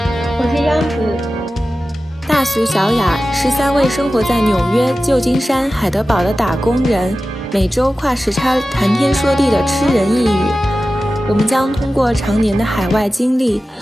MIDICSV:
0, 0, Header, 1, 6, 480
1, 0, Start_track
1, 0, Tempo, 756620
1, 35, Time_signature, 4, 2, 24, 8
1, 8258, End_track
2, 0, Start_track
2, 0, Title_t, "Overdriven electric guitar"
2, 0, Program_c, 0, 29
2, 0, Note_on_c, 0, 58, 93
2, 1211, Note_off_c, 0, 58, 0
2, 1481, Note_on_c, 0, 73, 79
2, 1710, Note_off_c, 0, 73, 0
2, 1726, Note_on_c, 0, 66, 83
2, 1952, Note_off_c, 0, 66, 0
2, 1966, Note_on_c, 0, 61, 90
2, 2436, Note_off_c, 0, 61, 0
2, 2436, Note_on_c, 0, 66, 94
2, 2667, Note_off_c, 0, 66, 0
2, 2682, Note_on_c, 0, 65, 76
2, 3611, Note_off_c, 0, 65, 0
2, 5321, Note_on_c, 0, 73, 90
2, 5548, Note_off_c, 0, 73, 0
2, 5567, Note_on_c, 0, 66, 85
2, 5792, Note_off_c, 0, 66, 0
2, 5809, Note_on_c, 0, 61, 85
2, 6280, Note_off_c, 0, 61, 0
2, 6280, Note_on_c, 0, 66, 94
2, 6508, Note_off_c, 0, 66, 0
2, 6515, Note_on_c, 0, 68, 97
2, 7447, Note_off_c, 0, 68, 0
2, 8258, End_track
3, 0, Start_track
3, 0, Title_t, "Tonewheel organ"
3, 0, Program_c, 1, 16
3, 32, Note_on_c, 1, 53, 70
3, 41, Note_on_c, 1, 55, 69
3, 46, Note_on_c, 1, 61, 77
3, 203, Note_off_c, 1, 53, 0
3, 207, Note_off_c, 1, 55, 0
3, 209, Note_off_c, 1, 61, 0
3, 266, Note_on_c, 1, 53, 73
3, 271, Note_on_c, 1, 55, 61
3, 275, Note_on_c, 1, 61, 82
3, 938, Note_off_c, 1, 53, 0
3, 940, Note_off_c, 1, 55, 0
3, 942, Note_off_c, 1, 61, 0
3, 1955, Note_on_c, 1, 50, 72
3, 1961, Note_on_c, 1, 56, 63
3, 1966, Note_on_c, 1, 60, 78
3, 2123, Note_off_c, 1, 50, 0
3, 2126, Note_off_c, 1, 56, 0
3, 2129, Note_off_c, 1, 60, 0
3, 2191, Note_on_c, 1, 50, 73
3, 2197, Note_on_c, 1, 56, 63
3, 2201, Note_on_c, 1, 72, 83
3, 2859, Note_off_c, 1, 50, 0
3, 2862, Note_off_c, 1, 56, 0
3, 2864, Note_off_c, 1, 72, 0
3, 3856, Note_on_c, 1, 50, 89
3, 3863, Note_on_c, 1, 56, 77
3, 3870, Note_on_c, 1, 60, 101
3, 4033, Note_off_c, 1, 50, 0
3, 4036, Note_off_c, 1, 56, 0
3, 4040, Note_off_c, 1, 60, 0
3, 4098, Note_on_c, 1, 50, 86
3, 4103, Note_on_c, 1, 56, 78
3, 4112, Note_on_c, 1, 60, 91
3, 4772, Note_off_c, 1, 50, 0
3, 4775, Note_off_c, 1, 56, 0
3, 4779, Note_off_c, 1, 60, 0
3, 5782, Note_on_c, 1, 53, 73
3, 5789, Note_on_c, 1, 55, 66
3, 5798, Note_on_c, 1, 61, 82
3, 5956, Note_off_c, 1, 53, 0
3, 5959, Note_off_c, 1, 55, 0
3, 5964, Note_off_c, 1, 61, 0
3, 6021, Note_on_c, 1, 51, 73
3, 6026, Note_on_c, 1, 55, 68
3, 6034, Note_on_c, 1, 61, 83
3, 6694, Note_off_c, 1, 51, 0
3, 6697, Note_off_c, 1, 55, 0
3, 6701, Note_off_c, 1, 61, 0
3, 6737, Note_on_c, 1, 54, 74
3, 6748, Note_on_c, 1, 58, 71
3, 6749, Note_on_c, 1, 60, 76
3, 7514, Note_off_c, 1, 54, 0
3, 7519, Note_off_c, 1, 58, 0
3, 7520, Note_off_c, 1, 60, 0
3, 7694, Note_on_c, 1, 56, 97
3, 7704, Note_on_c, 1, 60, 83
3, 7708, Note_on_c, 1, 62, 101
3, 7872, Note_off_c, 1, 56, 0
3, 7877, Note_off_c, 1, 60, 0
3, 7879, Note_off_c, 1, 62, 0
3, 7943, Note_on_c, 1, 56, 84
3, 7948, Note_on_c, 1, 60, 79
3, 7955, Note_on_c, 1, 62, 92
3, 8258, Note_off_c, 1, 56, 0
3, 8258, Note_off_c, 1, 60, 0
3, 8258, Note_off_c, 1, 62, 0
3, 8258, End_track
4, 0, Start_track
4, 0, Title_t, "Fingered electric bass"
4, 0, Program_c, 2, 33
4, 33, Note_on_c, 2, 39, 97
4, 257, Note_off_c, 2, 39, 0
4, 273, Note_on_c, 2, 39, 90
4, 853, Note_off_c, 2, 39, 0
4, 991, Note_on_c, 2, 39, 83
4, 1686, Note_off_c, 2, 39, 0
4, 1707, Note_on_c, 2, 51, 84
4, 1933, Note_off_c, 2, 51, 0
4, 1950, Note_on_c, 2, 34, 89
4, 2645, Note_off_c, 2, 34, 0
4, 2669, Note_on_c, 2, 34, 85
4, 2894, Note_off_c, 2, 34, 0
4, 2907, Note_on_c, 2, 46, 90
4, 3133, Note_off_c, 2, 46, 0
4, 3155, Note_on_c, 2, 34, 79
4, 3377, Note_off_c, 2, 34, 0
4, 3624, Note_on_c, 2, 38, 87
4, 3851, Note_off_c, 2, 38, 0
4, 3865, Note_on_c, 2, 34, 102
4, 4091, Note_off_c, 2, 34, 0
4, 4108, Note_on_c, 2, 34, 87
4, 4688, Note_off_c, 2, 34, 0
4, 4828, Note_on_c, 2, 34, 90
4, 5524, Note_off_c, 2, 34, 0
4, 5546, Note_on_c, 2, 46, 85
4, 5772, Note_off_c, 2, 46, 0
4, 5788, Note_on_c, 2, 39, 92
4, 6484, Note_off_c, 2, 39, 0
4, 6505, Note_on_c, 2, 39, 80
4, 6731, Note_off_c, 2, 39, 0
4, 6748, Note_on_c, 2, 32, 97
4, 6973, Note_off_c, 2, 32, 0
4, 6990, Note_on_c, 2, 32, 89
4, 7214, Note_off_c, 2, 32, 0
4, 7468, Note_on_c, 2, 36, 90
4, 7693, Note_off_c, 2, 36, 0
4, 7706, Note_on_c, 2, 34, 112
4, 7932, Note_off_c, 2, 34, 0
4, 7951, Note_on_c, 2, 34, 90
4, 8258, Note_off_c, 2, 34, 0
4, 8258, End_track
5, 0, Start_track
5, 0, Title_t, "Muted fingered electric bass strokes"
5, 879, Note_on_c, 9, 29, 35
5, 943, Note_off_c, 9, 29, 0
5, 3514, Note_on_c, 9, 29, 35
5, 3578, Note_off_c, 9, 29, 0
5, 4717, Note_on_c, 9, 29, 37
5, 4780, Note_off_c, 9, 29, 0
5, 7356, Note_on_c, 9, 29, 36
5, 7419, Note_off_c, 9, 29, 0
5, 8258, End_track
6, 0, Start_track
6, 0, Title_t, "Drums"
6, 33, Note_on_c, 9, 36, 108
6, 33, Note_on_c, 9, 51, 73
6, 96, Note_off_c, 9, 36, 0
6, 96, Note_off_c, 9, 51, 0
6, 276, Note_on_c, 9, 51, 52
6, 340, Note_off_c, 9, 51, 0
6, 512, Note_on_c, 9, 51, 76
6, 516, Note_on_c, 9, 38, 105
6, 576, Note_off_c, 9, 51, 0
6, 580, Note_off_c, 9, 38, 0
6, 754, Note_on_c, 9, 51, 57
6, 817, Note_off_c, 9, 51, 0
6, 992, Note_on_c, 9, 36, 87
6, 995, Note_on_c, 9, 51, 87
6, 1055, Note_off_c, 9, 36, 0
6, 1058, Note_off_c, 9, 51, 0
6, 1233, Note_on_c, 9, 51, 65
6, 1296, Note_off_c, 9, 51, 0
6, 1472, Note_on_c, 9, 51, 77
6, 1476, Note_on_c, 9, 38, 104
6, 1535, Note_off_c, 9, 51, 0
6, 1539, Note_off_c, 9, 38, 0
6, 1712, Note_on_c, 9, 51, 64
6, 1776, Note_off_c, 9, 51, 0
6, 1950, Note_on_c, 9, 36, 99
6, 1952, Note_on_c, 9, 51, 79
6, 2013, Note_off_c, 9, 36, 0
6, 2015, Note_off_c, 9, 51, 0
6, 2194, Note_on_c, 9, 51, 57
6, 2257, Note_off_c, 9, 51, 0
6, 2432, Note_on_c, 9, 51, 79
6, 2436, Note_on_c, 9, 38, 105
6, 2495, Note_off_c, 9, 51, 0
6, 2499, Note_off_c, 9, 38, 0
6, 2671, Note_on_c, 9, 51, 69
6, 2735, Note_off_c, 9, 51, 0
6, 2908, Note_on_c, 9, 36, 93
6, 2912, Note_on_c, 9, 51, 96
6, 2971, Note_off_c, 9, 36, 0
6, 2975, Note_off_c, 9, 51, 0
6, 3149, Note_on_c, 9, 51, 66
6, 3212, Note_off_c, 9, 51, 0
6, 3388, Note_on_c, 9, 51, 81
6, 3392, Note_on_c, 9, 38, 108
6, 3451, Note_off_c, 9, 51, 0
6, 3455, Note_off_c, 9, 38, 0
6, 3625, Note_on_c, 9, 36, 82
6, 3626, Note_on_c, 9, 51, 67
6, 3689, Note_off_c, 9, 36, 0
6, 3689, Note_off_c, 9, 51, 0
6, 3865, Note_on_c, 9, 36, 102
6, 3865, Note_on_c, 9, 51, 85
6, 3928, Note_off_c, 9, 51, 0
6, 3929, Note_off_c, 9, 36, 0
6, 4107, Note_on_c, 9, 51, 62
6, 4171, Note_off_c, 9, 51, 0
6, 4343, Note_on_c, 9, 51, 78
6, 4347, Note_on_c, 9, 38, 100
6, 4406, Note_off_c, 9, 51, 0
6, 4410, Note_off_c, 9, 38, 0
6, 4587, Note_on_c, 9, 51, 64
6, 4651, Note_off_c, 9, 51, 0
6, 4826, Note_on_c, 9, 36, 92
6, 4828, Note_on_c, 9, 51, 79
6, 4889, Note_off_c, 9, 36, 0
6, 4892, Note_off_c, 9, 51, 0
6, 5069, Note_on_c, 9, 51, 66
6, 5132, Note_off_c, 9, 51, 0
6, 5309, Note_on_c, 9, 51, 75
6, 5312, Note_on_c, 9, 38, 108
6, 5372, Note_off_c, 9, 51, 0
6, 5376, Note_off_c, 9, 38, 0
6, 5547, Note_on_c, 9, 36, 78
6, 5549, Note_on_c, 9, 51, 62
6, 5610, Note_off_c, 9, 36, 0
6, 5612, Note_off_c, 9, 51, 0
6, 5787, Note_on_c, 9, 36, 105
6, 5790, Note_on_c, 9, 51, 75
6, 5851, Note_off_c, 9, 36, 0
6, 5853, Note_off_c, 9, 51, 0
6, 6030, Note_on_c, 9, 51, 57
6, 6093, Note_off_c, 9, 51, 0
6, 6268, Note_on_c, 9, 51, 84
6, 6272, Note_on_c, 9, 38, 107
6, 6331, Note_off_c, 9, 51, 0
6, 6335, Note_off_c, 9, 38, 0
6, 6508, Note_on_c, 9, 51, 67
6, 6572, Note_off_c, 9, 51, 0
6, 6746, Note_on_c, 9, 36, 92
6, 6749, Note_on_c, 9, 51, 97
6, 6810, Note_off_c, 9, 36, 0
6, 6812, Note_off_c, 9, 51, 0
6, 6987, Note_on_c, 9, 51, 70
6, 7051, Note_off_c, 9, 51, 0
6, 7227, Note_on_c, 9, 51, 92
6, 7230, Note_on_c, 9, 38, 110
6, 7290, Note_off_c, 9, 51, 0
6, 7294, Note_off_c, 9, 38, 0
6, 7466, Note_on_c, 9, 36, 84
6, 7468, Note_on_c, 9, 51, 72
6, 7529, Note_off_c, 9, 36, 0
6, 7531, Note_off_c, 9, 51, 0
6, 7705, Note_on_c, 9, 36, 104
6, 7708, Note_on_c, 9, 51, 85
6, 7769, Note_off_c, 9, 36, 0
6, 7771, Note_off_c, 9, 51, 0
6, 7945, Note_on_c, 9, 51, 60
6, 8008, Note_off_c, 9, 51, 0
6, 8186, Note_on_c, 9, 51, 77
6, 8190, Note_on_c, 9, 38, 108
6, 8249, Note_off_c, 9, 51, 0
6, 8253, Note_off_c, 9, 38, 0
6, 8258, End_track
0, 0, End_of_file